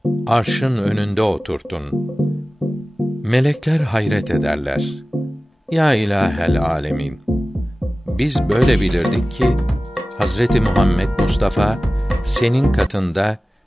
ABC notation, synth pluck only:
X:1
M:4/4
L:1/16
Q:"Swing 16ths" 1/4=112
K:Gm
V:1 name="Synth pluck"
[D,G,B,F]2 z [D,G,B,F] z2 [D,G,B,F]2 z6 [D,G,B,F]2 | [D,G,B,F]2 z [D,G,B,F] z2 [D,G,B,F]2 z6 [D,G,B,F]2 | [D,A,CF]2 z [D,A,CF] z2 [D,A,CF]2 z6 [D,A,CF]2 | [D,A,CF]2 z [D,A,CF] z2 [D,A,CF]2 z6 [D,A,CF]2 |
[D,G,B,F]2 z [D,G,B,F] z2 [D,G,B,F]2 z6 [D,G,B,F]2 | [D,G,B,F]2 z [D,G,B,F] z2 [D,G,B,F]2 z6 [D,G,B,F]2 |]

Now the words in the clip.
arşın önünde oturtun. Melekler hayret ederler. Ya ilahel alemin. Biz böyle bilirdik ki Hazreti Muhammed Mustafa senin katında